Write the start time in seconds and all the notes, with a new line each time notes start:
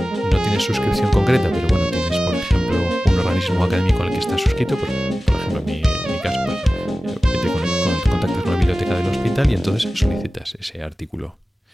0.00 A#4
0.11 G#3, snare
0.16 C4 A#4
0.31 F2 G#4, kick
0.53 G#3 C4 A#4, snare
0.72 C2 G#4, snare
0.93 G#3 C4 G#4, snare
0.98 G#4
1.04 snare
1.12 F2 G4, kick
1.31 G#3 C4, snare
1.49 G#3 C4 F4, snare
1.69 A#1 C#5, kick
1.90 A#3 C#4 C5, snare
2.01 snare
2.10 F2 D#5, snare
2.30 A#3 C#4 C#5, snare
2.42 snare
2.51 A#1 A#4, kick
2.69 A#3 C#4 C5, snare
2.89 A#3 C#4, snare
3.06 A#1 A#4, kick
3.18 snare
3.28 A#3 C#4 C5, snare
3.48 F2 A#4, snare
3.59 snare
3.69 A#3 C#4 A#4, snare
3.88 A#1 G#4, kick
4.08 A#3 C#4, snare
4.19 snare
4.25 A#3 C#4 G4, snare
4.37 snare
4.45 F1 A#4, kick
4.63 G#3 A#4
4.68 C4 G#4, snare
4.77 snare
4.87 C2 C#5, snare
5.09 G#3 C4, snare
5.20 snare
5.28 F1 A#4, kick
5.49 G#3 C4, snare
5.65 G#3 C4, snare
5.84 F1 D#5, kick
6.05 G#3 C4 C#5, snare
6.21 F5
6.25 C2, snare
6.45 G#3 C4 D#5, snare
6.57 snare
6.64 F1 C5, kick
6.86 G#3 C4, snare
7.04 G#3 C4, snare
7.23 A#1 C5, kick
7.43 A#3 C#4 A#4, snare
7.56 snare
7.63 F2 C#5, snare
7.85 A#3 C#4 C5, snare
7.97 snare
8.05 A#1 G#4, kick
8.24 A#3 C#4 A#4, snare
8.44 A#3 C#4 G4, snare
8.62 F1 F4, kick
8.73 snare
8.85 G#3 C4, snare
8.94 snare
9.03 C2, snare
9.13 snare
9.25 G#3 C4, snare
9.45 F1, kick
9.55 snare
9.65 G#3 C4, snare
9.75 snare
9.82 G#3 C4, snare
9.94 snare
10.01 F1 G#3 C4, kick